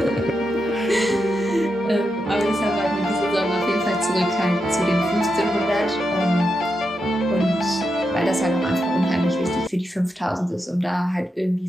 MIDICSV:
0, 0, Header, 1, 6, 480
1, 0, Start_track
1, 0, Key_signature, -1, "minor"
1, 0, Tempo, 784314
1, 1386, Time_signature, 6, 3, 24, 8
1, 2829, Tempo, 798935
1, 4749, Tempo, 821918
1, 5831, End_track
2, 0, Start_track
2, 0, Title_t, "Violin"
2, 0, Program_c, 0, 40
2, 0, Note_on_c, 0, 70, 53
2, 1384, Note_off_c, 0, 70, 0
2, 1388, Note_on_c, 0, 69, 65
2, 1505, Note_on_c, 0, 74, 57
2, 1514, Note_off_c, 0, 69, 0
2, 1628, Note_on_c, 0, 77, 58
2, 1637, Note_off_c, 0, 74, 0
2, 1746, Note_on_c, 0, 81, 49
2, 1755, Note_off_c, 0, 77, 0
2, 1861, Note_on_c, 0, 77, 58
2, 1870, Note_off_c, 0, 81, 0
2, 1981, Note_on_c, 0, 74, 55
2, 1990, Note_off_c, 0, 77, 0
2, 2100, Note_on_c, 0, 69, 67
2, 2109, Note_off_c, 0, 74, 0
2, 2214, Note_on_c, 0, 74, 71
2, 2223, Note_off_c, 0, 69, 0
2, 2329, Note_on_c, 0, 77, 61
2, 2338, Note_off_c, 0, 74, 0
2, 2460, Note_on_c, 0, 81, 61
2, 2469, Note_off_c, 0, 77, 0
2, 2576, Note_on_c, 0, 77, 63
2, 2586, Note_off_c, 0, 81, 0
2, 2705, Note_on_c, 0, 74, 58
2, 2714, Note_off_c, 0, 77, 0
2, 2822, Note_off_c, 0, 74, 0
2, 2826, Note_on_c, 0, 69, 67
2, 2943, Note_on_c, 0, 74, 66
2, 2952, Note_off_c, 0, 69, 0
2, 3061, Note_on_c, 0, 77, 64
2, 3070, Note_off_c, 0, 74, 0
2, 3179, Note_on_c, 0, 81, 55
2, 3188, Note_off_c, 0, 77, 0
2, 3305, Note_on_c, 0, 77, 59
2, 3314, Note_off_c, 0, 81, 0
2, 3422, Note_on_c, 0, 74, 58
2, 3431, Note_off_c, 0, 77, 0
2, 3541, Note_on_c, 0, 69, 66
2, 3550, Note_off_c, 0, 74, 0
2, 3657, Note_on_c, 0, 74, 68
2, 3666, Note_off_c, 0, 69, 0
2, 3780, Note_on_c, 0, 77, 63
2, 3789, Note_off_c, 0, 74, 0
2, 3897, Note_on_c, 0, 81, 58
2, 3906, Note_off_c, 0, 77, 0
2, 4019, Note_on_c, 0, 77, 64
2, 4028, Note_off_c, 0, 81, 0
2, 4143, Note_on_c, 0, 74, 57
2, 4152, Note_off_c, 0, 77, 0
2, 4256, Note_off_c, 0, 74, 0
2, 4259, Note_on_c, 0, 69, 67
2, 4381, Note_on_c, 0, 72, 59
2, 4390, Note_off_c, 0, 69, 0
2, 4497, Note_on_c, 0, 76, 60
2, 4506, Note_off_c, 0, 72, 0
2, 4622, Note_on_c, 0, 81, 54
2, 4631, Note_off_c, 0, 76, 0
2, 4743, Note_on_c, 0, 76, 60
2, 4752, Note_off_c, 0, 81, 0
2, 4868, Note_on_c, 0, 72, 54
2, 4877, Note_off_c, 0, 76, 0
2, 4979, Note_on_c, 0, 69, 60
2, 4988, Note_off_c, 0, 72, 0
2, 5092, Note_on_c, 0, 72, 57
2, 5101, Note_off_c, 0, 69, 0
2, 5216, Note_on_c, 0, 76, 60
2, 5225, Note_off_c, 0, 72, 0
2, 5335, Note_on_c, 0, 81, 53
2, 5344, Note_off_c, 0, 76, 0
2, 5455, Note_on_c, 0, 76, 50
2, 5463, Note_off_c, 0, 81, 0
2, 5576, Note_on_c, 0, 72, 53
2, 5585, Note_off_c, 0, 76, 0
2, 5697, Note_off_c, 0, 72, 0
2, 5701, Note_on_c, 0, 69, 57
2, 5831, Note_off_c, 0, 69, 0
2, 5831, End_track
3, 0, Start_track
3, 0, Title_t, "Grand piano"
3, 0, Program_c, 1, 0
3, 0, Note_on_c, 1, 38, 53
3, 0, Note_on_c, 1, 70, 45
3, 60, Control_c, 1, 64, 127
3, 94, Note_off_c, 1, 70, 0
3, 191, Note_on_c, 1, 67, 48
3, 421, Note_off_c, 1, 67, 0
3, 430, Note_on_c, 1, 67, 45
3, 661, Note_off_c, 1, 67, 0
3, 670, Note_on_c, 1, 67, 50
3, 910, Note_on_c, 1, 58, 46
3, 1052, Note_off_c, 1, 67, 0
3, 1147, Note_on_c, 1, 70, 53
3, 1292, Note_off_c, 1, 58, 0
3, 1364, Note_off_c, 1, 38, 0
3, 1384, Note_on_c, 1, 38, 62
3, 1386, Note_off_c, 1, 70, 0
3, 1398, Control_c, 1, 64, 0
3, 1496, Control_c, 1, 64, 127
3, 1630, Note_on_c, 1, 65, 50
3, 1869, Note_on_c, 1, 69, 49
3, 2011, Note_off_c, 1, 65, 0
3, 2109, Note_on_c, 1, 65, 58
3, 2250, Note_off_c, 1, 69, 0
3, 2343, Note_on_c, 1, 57, 45
3, 2490, Note_off_c, 1, 65, 0
3, 2587, Note_on_c, 1, 69, 55
3, 2731, Note_off_c, 1, 57, 0
3, 2803, Note_off_c, 1, 38, 0
3, 2833, Note_on_c, 1, 38, 66
3, 2841, Control_c, 1, 64, 0
3, 2921, Control_c, 1, 64, 127
3, 2974, Note_off_c, 1, 69, 0
3, 3078, Note_on_c, 1, 53, 54
3, 3312, Note_on_c, 1, 69, 53
3, 3458, Note_off_c, 1, 53, 0
3, 3550, Note_on_c, 1, 65, 62
3, 3694, Note_off_c, 1, 69, 0
3, 3789, Note_on_c, 1, 57, 50
3, 3931, Note_off_c, 1, 65, 0
3, 4027, Note_on_c, 1, 69, 62
3, 4170, Note_off_c, 1, 57, 0
3, 4243, Note_off_c, 1, 38, 0
3, 4266, Note_off_c, 1, 69, 0
3, 4268, Note_on_c, 1, 38, 63
3, 4276, Control_c, 1, 64, 0
3, 4370, Control_c, 1, 64, 127
3, 4508, Note_on_c, 1, 64, 54
3, 4750, Note_on_c, 1, 69, 52
3, 4890, Note_off_c, 1, 64, 0
3, 4981, Note_on_c, 1, 64, 53
3, 5127, Note_off_c, 1, 69, 0
3, 5216, Note_on_c, 1, 57, 48
3, 5365, Note_off_c, 1, 64, 0
3, 5459, Note_on_c, 1, 69, 49
3, 5606, Note_off_c, 1, 57, 0
3, 5684, Note_off_c, 1, 38, 0
3, 5703, Note_on_c, 1, 38, 57
3, 5719, Control_c, 1, 64, 0
3, 5823, Control_c, 1, 64, 127
3, 5831, Note_off_c, 1, 38, 0
3, 5831, Note_off_c, 1, 69, 0
3, 5831, End_track
4, 0, Start_track
4, 0, Title_t, "Viola"
4, 0, Program_c, 2, 41
4, 0, Note_on_c, 2, 67, 51
4, 1383, Note_off_c, 2, 67, 0
4, 1387, Note_on_c, 2, 65, 57
4, 4242, Note_off_c, 2, 65, 0
4, 4264, Note_on_c, 2, 64, 70
4, 5831, Note_off_c, 2, 64, 0
4, 5831, End_track
5, 0, Start_track
5, 0, Title_t, "Analog synth pad"
5, 0, Program_c, 3, 89
5, 0, Note_on_c, 3, 55, 52
5, 0, Note_on_c, 3, 67, 60
5, 0, Note_on_c, 3, 74, 53
5, 1363, Note_off_c, 3, 74, 0
5, 1385, Note_off_c, 3, 67, 0
5, 1385, Note_on_c, 3, 53, 59
5, 1385, Note_on_c, 3, 74, 65
5, 1386, Note_on_c, 3, 57, 62
5, 1387, Note_off_c, 3, 55, 0
5, 4241, Note_off_c, 3, 74, 0
5, 4255, Note_off_c, 3, 57, 0
5, 4261, Note_on_c, 3, 64, 67
5, 4262, Note_on_c, 3, 57, 64
5, 4264, Note_off_c, 3, 53, 0
5, 4265, Note_on_c, 3, 76, 69
5, 5831, Note_off_c, 3, 57, 0
5, 5831, Note_off_c, 3, 64, 0
5, 5831, Note_off_c, 3, 76, 0
5, 5831, End_track
6, 0, Start_track
6, 0, Title_t, "Cello"
6, 0, Program_c, 4, 42
6, 0, Note_on_c, 4, 58, 80
6, 434, Note_on_c, 4, 57, 78
6, 443, Note_off_c, 4, 58, 0
6, 668, Note_off_c, 4, 57, 0
6, 671, Note_on_c, 4, 55, 83
6, 1147, Note_on_c, 4, 58, 82
6, 1156, Note_off_c, 4, 55, 0
6, 1385, Note_off_c, 4, 58, 0
6, 1388, Note_on_c, 4, 62, 102
6, 2101, Note_on_c, 4, 65, 107
6, 2111, Note_off_c, 4, 62, 0
6, 2827, Note_off_c, 4, 65, 0
6, 2831, Note_on_c, 4, 64, 116
6, 3549, Note_on_c, 4, 62, 95
6, 3558, Note_off_c, 4, 64, 0
6, 4026, Note_off_c, 4, 62, 0
6, 4270, Note_on_c, 4, 57, 92
6, 4505, Note_on_c, 4, 55, 85
6, 4514, Note_off_c, 4, 57, 0
6, 4748, Note_on_c, 4, 62, 89
6, 4757, Note_off_c, 4, 55, 0
6, 4974, Note_on_c, 4, 60, 85
6, 4983, Note_off_c, 4, 62, 0
6, 5696, Note_off_c, 4, 60, 0
6, 5700, Note_on_c, 4, 57, 78
6, 5831, Note_off_c, 4, 57, 0
6, 5831, End_track
0, 0, End_of_file